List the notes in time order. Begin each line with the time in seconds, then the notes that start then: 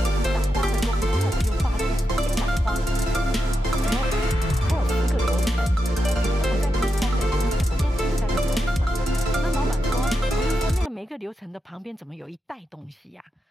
0.05 G1 A#3 F4 G4 A4 D5 D6, closed hi-hat
0.24 G1 A#3 F4 G4 A4 C5 E5 E6, closed hi-hat
0.44 closed hi-hat
0.54 G1 A#3 F4 G4 A4 C5 C6
0.63 G1 A#3 F4 G4 A4 D5 D6, closed hi-hat, high woodblock
0.68 closed hi-hat
0.74 G4, closed hi-hat
0.78 closed hi-hat
0.82 G1 A#3 F4 G4 A4 D5 D6, snare, closed hi-hat
0.93 high woodblock
1.02 G1 A#3 F4 G4 A4 C5 C6, closed hi-hat
1.12 G2 A#3 F4 G4 A4 C5 C6
1.21 closed hi-hat
1.32 D1 C4 E4 F4 A4 F5 F6, closed hi-hat
1.40 kick, closed hi-hat
1.44 closed hi-hat
1.47 closed hi-hat
1.51 D1 C4 E4 F4 A4 E5 E6
1.60 D1 C4 E4 F4 A4 D5 D6, kick, closed hi-hat
1.79 D1 C4 E4 F4 A4 E5 E6, closed hi-hat
1.99 closed hi-hat
2.09 D1 C4 E4 F4 A4 C5 C6
2.18 D1 C4 E4 F4 A4 D5 D6, closed hi-hat, high woodblock
2.23 closed hi-hat
2.29 D5, closed hi-hat
2.33 closed hi-hat
2.37 D1 C4 E4 F4 A4 D5 D6, snare, closed hi-hat
2.48 F5
2.57 D1 C4 E4 F4 A4 C5 C6, kick, closed hi-hat
2.67 D1 C4 E4 F4 A4 C5 F5 C6, high woodblock
2.76 closed hi-hat
2.87 D1 C4 E4 F4 A4 F5 F6, closed hi-hat
2.95 closed hi-hat
2.99 closed hi-hat
3.02 closed hi-hat
3.06 D1 C4 E4 F4 A4 E5 E6
3.15 D1 C4 E4 F4 A4 D5 F5 D6, closed hi-hat, noise sweep
3.26 F5
3.34 D1 C4 E4 F4 A4 E5 E6, snare, closed hi-hat
3.53 closed hi-hat
3.64 D1 C4 E4 F4 A4 C5 C6
3.73 D1 C4 E4 F4 A4 D5 D6, closed hi-hat, high woodblock
3.78 closed hi-hat
3.84 F5, closed hi-hat
3.88 closed hi-hat
3.92 D1 C4 E4 F4 A4 D5 D6, snare, closed hi-hat
4.03 C5, high woodblock
4.11 D1 C4 E4 F4 A4 E5 E6, closed hi-hat
4.22 D1 C4 E4 F4 A4 F5 F6
4.31 kick, closed hi-hat, high tom
4.42 D1 C4 E4 F4 A4 E5 E6, closed hi-hat, high tom
4.50 kick, closed hi-hat, mid tom
4.54 closed hi-hat
4.57 closed hi-hat
4.61 D2 C4 E4 F4 A4 D5 D6, mid tom
4.68 A#1 F3 A#3 C4 D4 F4 A4 C5 D5 D6, kick, closed hi-hat
4.89 A#1 A#3 F4 A4 C5 F5 F6, closed hi-hat
4.98 F3 A#3 C4 D4
5.02 A4
5.08 closed hi-hat
5.19 A#1 A#3 F4 A4 C5 D5 D6
5.27 A#1 A#3 F4 A4 C5 D5 D6, closed hi-hat, high woodblock
5.33 closed hi-hat
5.38 D5, closed hi-hat
5.43 closed hi-hat
5.47 A#1 A#3 F4 A4 C5 D5 D6, snare, closed hi-hat
5.58 F5
5.66 A#1 A#3 F4 A4 C5 D5 D6, kick, closed hi-hat
5.77 A#1 A#3 F4 A4 C5 D5 D6, high woodblock
5.86 closed hi-hat
5.96 A#1 A#3 F4 A4 C5 G5 G6, closed hi-hat
6.05 D5, closed hi-hat
6.09 closed hi-hat
6.11 closed hi-hat
6.16 A#1 A#3 F4 A4 C5 D5 F5 F6
6.23 G1 G3 A#3 D4 F4 G4 A4 A#4 D5 D6, closed hi-hat
6.44 G1 A#3 F4 G4 A4 C5 E5 E6, closed hi-hat
6.53 G3 A#3 D4 F4
6.57 A4
6.63 closed hi-hat
6.74 G1 A#3 F4 G4 A4 C5 C6
6.82 G1 A#3 F4 G4 A4 D5 D6, closed hi-hat, high woodblock
6.88 closed hi-hat
6.93 G4, closed hi-hat
6.98 closed hi-hat
7.02 G1 A#3 F4 G4 A4 D5 D6, snare, closed hi-hat
7.13 high woodblock
7.21 G1 A#3 F4 G4 A4 C5 C6, closed hi-hat
7.32 G1 A#3 F4 G4 A4 C5 C6
7.40 closed hi-hat
7.51 D1 C4 E4 F4 A4 F5 F6, closed hi-hat
7.60 kick, closed hi-hat
7.63 closed hi-hat
7.66 closed hi-hat
7.71 D1 C4 E4 F4 A4 E5 E6
7.78 D1 F3 C4 D4 E4 F4 A4 D5 D6, kick, closed hi-hat
7.99 D1 C4 E4 F4 A4 E5 E6, closed hi-hat
8.07 F3 C4 D4 E4 A4
8.18 closed hi-hat
8.29 D1 C4 E4 F4 A4 C5 C6
8.37 D1 C4 E4 F4 A4 D5 D6, closed hi-hat, high woodblock
8.43 closed hi-hat
8.48 D5, closed hi-hat
8.52 closed hi-hat
8.57 D1 C4 E4 F4 A4 D5 D6, snare, closed hi-hat
8.67 F5
8.76 D1 C4 E4 F4 A4 C5 C6, kick, closed hi-hat
8.87 D1 C4 E4 F4 A4 C5 F5 C6, high woodblock
8.95 closed hi-hat
9.06 D1 C4 E4 F4 A4 F5 F6, closed hi-hat
9.15 closed hi-hat
9.18 closed hi-hat
9.21 closed hi-hat
9.26 D1 C4 E4 F4 A4 E5 E6
9.33 D1 F3 C4 D4 E4 F4 A4 C5 D5 F5 D6, closed hi-hat
9.45 F5
9.53 D1 C4 E4 F4 A4 E5 E6, closed hi-hat
9.62 F3 C4 D4 E4
9.66 A4
9.73 closed hi-hat
9.84 D1 C4 E4 F4 A4 C5 C6
9.92 D1 C4 E4 F4 A4 D5 D6, closed hi-hat, high woodblock
9.97 closed hi-hat
10.03 F5, closed hi-hat
10.07 closed hi-hat
10.11 D1 C4 E4 F4 A4 D5 D6, snare, closed hi-hat
10.22 C5, high woodblock
10.31 D1 C4 E4 F4 A4 E5 E6, closed hi-hat
10.42 D1 C4 E4 F4 A4 F5 F6
10.50 closed hi-hat
10.61 D1 C4 E4 F4 A4 E5 E6, closed hi-hat
10.69 kick, closed hi-hat
10.73 closed hi-hat
10.76 closed hi-hat
10.80 D2 C4 E4 F4 A4 D5 D6